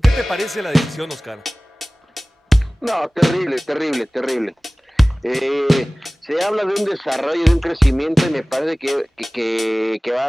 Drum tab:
CC |x------|-------|-------|-------|
HH |-xxxxxx|xxxxxxx|xxxxxxx|xxxxxxx|
SD |--o----|--o----|-oo----|--o----|
BD |o------|o------|o------|oo-----|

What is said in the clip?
¿Qué te parece la decisión, Oscar? No, terrible, terrible, terrible. Eh, se habla de un desarrollo, de un crecimiento y me parece que, que, que, va